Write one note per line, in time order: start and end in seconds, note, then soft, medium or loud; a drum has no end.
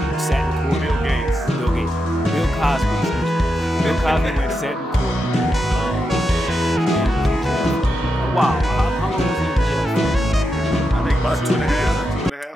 0.00 0.11 C#2 medium
0.00 0.11 F#3 medium
0.00 0.11 A#3 medium
0.00 0.11 D#4 medium
0.00 0.13 F#4 medium
0.11 0.29 D#3 medium
0.11 0.30 F#3 medium
0.11 0.31 A#3 medium
0.11 0.31 D#4 medium
0.11 0.67 F#4 medium
0.11 open hi-hat soft
0.31 0.86 D#2 medium
0.31 0.48 D#3 medium
0.31 0.49 F#3 medium
0.31 0.49 A#3 medium
0.31 0.50 D#4 loud
0.31 kick loud
0.31 open hi-hat medium
0.49 0.69 D#3 medium
0.49 0.69 F#3 medium
0.49 0.70 A#3 medium
0.49 0.70 D#4 medium
0.49 open hi-hat soft
0.70 0.88 D#3 medium
0.70 0.88 F#3 medium
0.70 0.89 A#3 medium
0.70 0.90 D#4 loud
0.70 snare loud
0.70 open hi-hat medium
0.89 0.98 D#2 medium
0.89 1.07 D#3 medium
0.89 1.07 F#3 medium
0.89 1.08 A#3 medium
0.89 1.09 D#4 medium
0.89 kick medium
0.89 open hi-hat soft
0.99 1.17 D#2 medium
1.08 1.26 D#3 medium
1.08 1.27 F#3 medium
1.08 1.28 A#3 loud
1.08 1.28 D#4 loud
1.08 kick medium
1.08 open hi-hat medium
1.27 1.47 D#3 medium
1.27 1.47 F#3 medium
1.27 1.48 A#3 medium
1.27 1.49 D#4 medium
1.27 kick medium
1.27 open hi-hat soft
1.47 1.56 C#3 medium
1.47 1.66 D#3 medium
1.47 1.66 F#3 medium
1.47 1.67 A#3 loud
1.47 1.67 D#4 medium
1.47 snare medium
1.47 open hi-hat medium
1.67 2.21 E2 medium
1.67 1.85 E3 medium
1.67 1.86 G#3 medium
1.67 1.87 B3 medium
1.67 1.87 E4 medium
1.67 kick loud
1.67 open hi-hat medium
1.86 2.04 E3 medium
1.86 2.05 G#3 medium
1.86 2.06 B3 medium
1.86 2.06 E4 medium
1.86 open hi-hat medium
2.05 2.24 E3 medium
2.05 2.24 G#3 medium
2.05 2.25 B3 medium
2.05 2.25 E4 medium
2.05 open hi-hat soft
2.24 2.42 G#2 medium
2.24 2.43 E3 medium
2.24 2.43 G#3 medium
2.24 2.44 B3 medium
2.24 2.44 E4 medium
2.24 2.66 C#5 loud
2.24 snare loud
2.24 open hi-hat medium
2.43 2.53 C#2 medium
2.43 2.60 E3 medium
2.43 2.62 G#3 medium
2.43 2.62 B3 medium
2.43 2.62 E4 medium
2.43 kick medium
2.43 open hi-hat soft
2.62 2.80 E3 medium
2.62 2.72 E3 medium
2.62 2.82 G#3 loud
2.62 2.82 B3 loud
2.62 2.82 E4 loud
2.62 3.04 B4 medium
2.62 kick medium
2.62 open hi-hat medium
2.81 3.00 G#2 medium
2.81 2.99 E3 medium
2.81 3.01 G#3 medium
2.81 3.02 B3 medium
2.81 3.01 E4 medium
2.81 kick medium
2.81 open hi-hat medium
2.94 snare soft
3.01 3.19 E3 medium
3.01 3.20 G#3 medium
3.01 3.21 B3 medium
3.01 3.20 E4 medium
3.01 3.25 A#4 medium
3.01 snare loud
3.01 open hi-hat medium
3.12 3.21 C#2 medium
3.20 3.38 E3 medium
3.20 3.39 E3 medium
3.20 3.39 G#3 medium
3.20 3.39 B3 medium
3.20 3.40 E4 medium
3.20 4.57 B4 medium
3.20 open hi-hat medium
3.39 3.94 E2 medium
3.39 3.57 E3 medium
3.39 3.58 G#3 medium
3.39 3.58 B3 medium
3.39 3.59 E4 medium
3.39 kick loud
3.39 open hi-hat medium
3.58 3.77 E3 medium
3.58 3.78 G#3 medium
3.58 3.78 B3 medium
3.58 3.79 E4 medium
3.58 open hi-hat soft
3.78 3.97 E3 medium
3.78 3.97 G#3 loud
3.78 3.98 B3 medium
3.78 3.98 E4 medium
3.78 snare loud
3.78 open hi-hat medium
3.98 4.07 E2 medium
3.98 4.16 E3 medium
3.98 4.17 G#3 medium
3.98 4.18 B3 medium
3.98 4.18 E4 medium
3.98 kick medium
3.98 open hi-hat soft
4.08 4.25 E2 medium
4.17 4.35 E3 medium
4.17 4.36 G#3 medium
4.17 4.36 B3 medium
4.17 4.37 E4 loud
4.17 kick medium
4.17 open hi-hat medium
4.36 4.54 E3 medium
4.36 4.54 G#3 medium
4.36 4.55 B3 medium
4.36 4.56 E4 medium
4.36 kick medium
4.36 open hi-hat soft
4.48 snare soft
4.55 4.73 E3 medium
4.55 4.74 G#3 medium
4.55 4.75 B3 medium
4.55 4.75 E4 medium
4.74 4.93 E3 medium
4.74 4.94 G#3 medium
4.74 4.94 B3 medium
4.74 4.94 E4 medium
4.94 5.21 B1 loud
4.94 5.31 B2 medium
4.94 5.32 D#3 loud
4.94 5.32 F#3 medium
4.94 5.33 B3 loud
4.94 5.33 F#4 medium
4.94 kick loud
4.94 crash loud
5.23 5.41 B2 medium
5.32 5.51 B2 medium
5.32 5.51 D#3 medium
5.32 5.52 F#3 medium
5.32 5.54 B3 medium
5.32 5.53 F#4 medium
5.32 snare loud
5.32 open hi-hat medium
5.43 5.52 D#2 loud
5.52 5.70 B2 medium
5.52 5.70 D#3 medium
5.52 5.71 F#3 medium
5.52 5.72 B3 medium
5.52 5.72 F#4 loud
5.52 5.89 B4 loud
5.52 kick medium
5.62 5.80 G#1 medium
5.71 6.09 B2 medium
5.71 6.09 D#3 loud
5.71 6.09 F#3 loud
5.71 6.11 B3 loud
5.71 6.11 F#4 loud
5.71 kick loud
5.71 open hi-hat medium
5.91 6.00 G#1 medium
6.10 6.19 B1 medium
6.10 6.28 B2 medium
6.10 6.29 D#3 medium
6.10 6.29 F#3 medium
6.10 6.30 B3 medium
6.10 6.29 F#4 medium
6.10 6.50 C#5 loud
6.10 snare loud
6.10 open hi-hat medium
6.29 6.38 E2 medium
6.29 6.47 E3 medium
6.29 6.48 G#3 medium
6.29 6.49 B3 loud
6.29 6.48 E4 medium
6.29 kick loud
6.29 crash loud
6.48 6.75 E2 medium
6.48 6.85 E3 medium
6.48 6.86 G#3 loud
6.48 6.87 B3 loud
6.48 6.86 E4 loud
6.48 6.79 B4 loud
6.77 6.95 E3 medium
6.77 6.85 G#4 medium
6.86 7.04 E3 medium
6.86 7.06 G#3 medium
6.86 7.06 B3 medium
6.86 7.06 E4 medium
6.86 7.06 G#4 medium
6.86 snare loud
6.86 open hi-hat medium
6.96 7.05 G#2 loud
7.05 7.23 E3 medium
7.05 7.24 G#3 medium
7.05 7.24 B3 medium
7.05 7.25 E4 loud
7.05 7.28 F#4 medium
7.05 kick medium
7.15 7.33 C#2 medium
7.24 7.62 E3 medium
7.24 7.63 G#3 loud
7.24 7.63 B3 loud
7.24 7.64 E4 loud
7.24 7.44 G#4 medium
7.24 kick loud
7.24 open hi-hat medium
7.44 7.53 C#2 medium
7.44 7.81 B4 medium
7.55 snare soft
7.63 7.72 C#2 medium
7.63 7.82 E3 medium
7.63 7.83 G#3 medium
7.63 7.82 B3 loud
7.63 7.83 E4 loud
7.63 snare loud
7.63 open hi-hat medium
7.82 7.92 B1 medium
7.82 8.02 B2 medium
7.82 8.02 D#3 loud
7.82 8.03 F#3 medium
7.82 8.03 B3 medium
7.82 8.04 D#4 loud
7.82 kick loud
7.82 crash loud
8.03 8.29 B1 medium
8.03 8.39 B2 loud
8.03 8.40 D#3 medium
8.03 8.40 F#3 loud
8.03 8.41 B3 loud
8.03 8.41 D#4 loud
8.31 8.49 B2 medium
8.40 8.59 B2 medium
8.40 8.59 D#3 medium
8.40 8.60 F#3 medium
8.40 8.60 B3 medium
8.40 8.61 D#4 medium
8.40 snare loud
8.40 open hi-hat medium
8.50 8.59 D#2 medium
8.60 8.78 B2 medium
8.60 8.79 D#3 medium
8.60 8.80 F#3 medium
8.60 8.80 B3 medium
8.60 8.81 D#4 medium
8.60 8.98 B4 medium
8.60 kick medium
8.70 8.87 G#1 medium
8.79 9.17 B2 loud
8.79 9.18 D#3 loud
8.79 9.18 F#3 loud
8.79 9.19 B3 loud
8.79 9.20 D#4 loud
8.79 kick loud
8.79 open hi-hat medium
8.99 9.08 G#1 medium
9.10 snare soft
9.18 9.27 B1 medium
9.18 9.36 B2 medium
9.18 9.37 D#3 medium
9.18 9.38 F#3 medium
9.18 9.38 B3 medium
9.18 9.39 D#4 medium
9.18 9.59 C#5 loud
9.18 snare loud
9.18 open hi-hat medium
9.37 9.46 E2 medium
9.37 9.55 B2 medium
9.37 9.56 D#3 medium
9.37 9.56 F#3 medium
9.37 9.57 B3 medium
9.37 9.57 D#4 loud
9.56 9.83 A1 loud
9.56 9.93 A2 medium
9.56 9.94 E3 medium
9.56 9.94 A3 medium
9.56 9.95 C#4 loud
9.56 9.96 E4 loud
9.56 9.87 B4 loud
9.56 kick loud
9.56 open hi-hat medium
9.85 10.03 A2 medium
9.85 9.96 A4 medium
9.94 10.13 A2 medium
9.94 10.13 E3 medium
9.94 10.14 A3 medium
9.94 10.14 C#4 medium
9.94 10.15 E4 medium
9.94 10.16 B4 loud
9.94 snare loud
9.94 open hi-hat medium
10.04 10.13 C#2 medium
10.14 10.32 A2 medium
10.14 10.33 E3 medium
10.14 10.33 A3 medium
10.14 10.35 C#4 medium
10.14 10.35 E4 medium
10.14 10.33 C#5 loud
10.14 kick medium
10.23 10.41 G#1 medium
10.33 10.70 A2 medium
10.33 10.71 E3 loud
10.33 10.71 A3 loud
10.33 10.72 C#4 loud
10.33 10.73 E4 loud
10.33 10.42 D#5 loud
10.33 kick loud
10.33 open hi-hat medium
10.52 10.70 D#2 medium
10.52 10.88 C#5 medium
10.63 snare soft
10.71 10.89 C#2 medium
10.71 10.90 A2 medium
10.71 10.91 E3 medium
10.71 10.91 A3 medium
10.71 10.92 C#4 medium
10.71 10.92 E4 medium
10.71 snare loud
10.71 open hi-hat medium
10.91 11.08 B1 medium
10.91 11.09 A2 medium
10.91 11.10 E3 medium
10.91 11.10 A3 medium
10.91 11.10 C#4 medium
10.91 11.11 E4 loud
10.91 kick medium
11.10 11.37 B1 medium
11.10 11.47 B2 medium
11.10 11.48 D#3 medium
11.10 11.48 F#3 medium
11.10 11.50 B3 loud
11.10 11.49 D#4 loud
11.10 kick loud
11.10 crash medium
11.41 11.57 B2 medium
11.48 11.66 B2 medium
11.48 11.67 D#3 medium
11.48 11.67 F#3 medium
11.48 11.68 B3 medium
11.48 11.69 D#4 medium
11.48 snare loud
11.48 open hi-hat medium
11.58 11.67 D#2 medium
11.67 11.86 B2 medium
11.67 11.87 D#3 medium
11.67 11.87 F#3 loud
11.67 11.89 B3 medium
11.67 11.88 D#4 medium
11.67 12.04 B4 loud
11.67 kick medium
11.78 11.95 G#1 medium
11.87 12.24 B2 loud
11.87 12.25 D#3 loud
11.87 12.25 F#3 loud
11.87 12.27 B3 loud
11.87 12.27 D#4 loud
11.87 kick loud
11.87 open hi-hat medium
12.07 12.16 G#1 medium
12.17 snare soft
12.25 12.30 B1 medium
12.25 12.30 B2 medium
12.25 12.30 D#3 medium
12.25 snare loud
12.25 open hi-hat medium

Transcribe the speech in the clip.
sat in court. Bill Gates. Bill Gates, Bill Cosby, excuse me, Bill Cosby went sat in court, um, and that man was in jail for a while. How how long was he in jail for? I think about two and a half. years, huh? Two and a half.